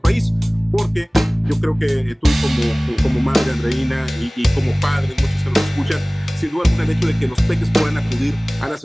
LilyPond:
<<
  \new Staff \with { instrumentName = "Fingered electric bass" } { \clef bass \time 6/8 \key a \mixolydian \tempo 4. = 55 a,,4. a,,4. | d,4 d,2 | g,,4 g,,2 | a,,4 a,,2 | }
  \new DrumStaff \with { instrumentName = "Drums" } \drummode { \time 6/8 <hh bd>8 hh8 hh8 <hh bd sn>8 hh8 hh8 | <cymc bd>8 cymr8 <bd cymr>8 <cymr sn>8 cymr8 cymr8 | <bd cymr>8 cymr8 <bd cymr>8 <cymr sn>8 cymr8 cymr8 | <bd cymr>8 cymr8 <bd cymr>8 <cymr sn>8 cymr8 cymr8 | }
>>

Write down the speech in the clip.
país, porque yo creo que eh, tú como, como madre, Andreina, y, como padre, muchos que nos escuchan, sin duda alguna el hecho de que los peques puedan acudir a las